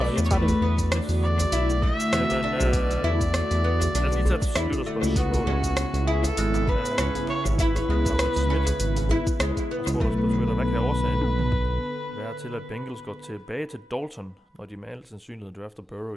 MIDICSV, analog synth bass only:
0, 0, Header, 1, 2, 480
1, 0, Start_track
1, 0, Tempo, 606061
1, 245, Time_signature, 4, 2, 24, 8
1, 11815, End_track
2, 0, Start_track
2, 0, Title_t, "Analog synth bass"
2, 0, Program_c, 0, 38
2, 141, Note_on_c, 0, 40, 94
2, 432, Note_off_c, 0, 40, 0
2, 487, Note_on_c, 0, 40, 94
2, 793, Note_off_c, 0, 40, 0
2, 862, Note_on_c, 0, 40, 95
2, 1152, Note_off_c, 0, 40, 0
2, 1205, Note_on_c, 0, 35, 83
2, 1512, Note_off_c, 0, 35, 0
2, 1684, Note_on_c, 0, 40, 84
2, 1777, Note_off_c, 0, 40, 0
2, 2063, Note_on_c, 0, 35, 77
2, 2353, Note_off_c, 0, 35, 0
2, 2405, Note_on_c, 0, 40, 103
2, 2712, Note_off_c, 0, 40, 0
2, 2780, Note_on_c, 0, 40, 96
2, 3072, Note_off_c, 0, 40, 0
2, 3126, Note_on_c, 0, 35, 80
2, 3432, Note_off_c, 0, 35, 0
2, 3606, Note_on_c, 0, 40, 89
2, 3698, Note_off_c, 0, 40, 0
2, 3980, Note_on_c, 0, 37, 82
2, 4272, Note_off_c, 0, 37, 0
2, 4327, Note_on_c, 0, 37, 100
2, 4633, Note_off_c, 0, 37, 0
2, 4702, Note_on_c, 0, 37, 95
2, 4992, Note_off_c, 0, 37, 0
2, 5049, Note_on_c, 0, 32, 84
2, 5354, Note_off_c, 0, 32, 0
2, 5531, Note_on_c, 0, 37, 85
2, 5621, Note_off_c, 0, 37, 0
2, 5905, Note_on_c, 0, 32, 79
2, 6194, Note_off_c, 0, 32, 0
2, 6247, Note_on_c, 0, 37, 99
2, 6553, Note_off_c, 0, 37, 0
2, 6624, Note_on_c, 0, 37, 92
2, 6913, Note_off_c, 0, 37, 0
2, 6967, Note_on_c, 0, 32, 84
2, 7272, Note_off_c, 0, 32, 0
2, 7440, Note_on_c, 0, 37, 93
2, 7535, Note_off_c, 0, 37, 0
2, 7817, Note_on_c, 0, 37, 90
2, 7890, Note_off_c, 0, 37, 0
2, 7923, Note_on_c, 0, 35, 94
2, 9332, Note_off_c, 0, 35, 0
2, 11815, End_track
0, 0, End_of_file